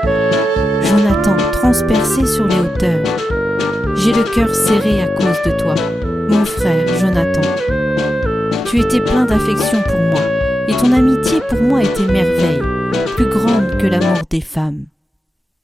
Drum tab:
SD |--o---oo|--o---o-|--o---oo|--oo--oo|
BD |o---o---|o---o---|o---o---|o---o---|

SD |--oo--oo|--o---oo|--o---oo|--o---oo|
BD |o---o---|o---o---|o---o---|o---o---|

SD |--o---oo|--o---oo|--o---oo|--o---oo|
BD |o---o---|o---o---|o---o---|o---o---|

SD |--o---oo|
BD |o---o---|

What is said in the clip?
Jonathan transpercé sur les hauteurs. J'ai le cœur serré à cause de toi, mon frère Jonathan. Tu étais plein d'affection pour moi, et ton amitié pour moi était merveille, plus grande que l'amour des femmes.